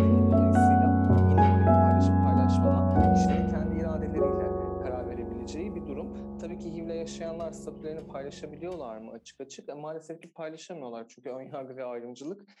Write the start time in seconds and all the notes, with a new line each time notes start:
Already playing: F#2 A3 C#5
0.10 B3
0.32 C#4 E5
0.55 B3 F#5
0.84 C#4
1.10 F#2
1.38 G#3 G#5
1.67 B3 E5
1.99 C#4
2.34 B3
2.65 C#4 C#5
2.95 F#1 C#2 F#5
4.16 F#4 G#4
4.21 C#5